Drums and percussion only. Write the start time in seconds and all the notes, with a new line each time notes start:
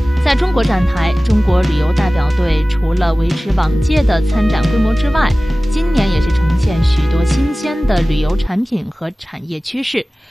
0.17 snare
0.30 ride
0.63 snare, ride
0.82 kick
0.97 ride
1.17 snare
1.30 kick, ride
1.49 kick
1.63 snare, ride
1.97 snare, ride
2.30 ride
2.97 ride
3.30 snare, ride
3.50 snare
3.63 ride
3.82 kick
3.97 kick, ride
4.30 ride
4.50 snare
4.63 snare, ride
4.97 ride
5.30 kick, ride
5.50 snare
5.63 ride
5.97 snare, ride
6.15 kick
6.30 ride
6.50 snare
6.63 kick, ride
6.82 kick
6.96 snare, ride
7.30 snare, ride
7.63 ride
7.96 snare, ride
8.30 ride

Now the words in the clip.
在中国展台，中国旅游代表队除了维持往届的参展规模之外，今年也是呈现许多新鲜的旅游产品和产业趋势。